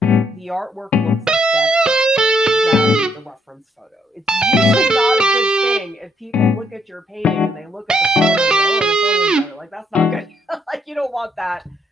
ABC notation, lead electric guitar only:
X:1
M:12/8
L:1/16
Q:3/8=67
K:Amix
V:1 name="Lead electric guitar"
z8 e4 =c2 A2 A4 z4 | z4 a g e =c A2 G4 z8 z2 | z4 g g e =c G2 ^G4 z8 z2 |]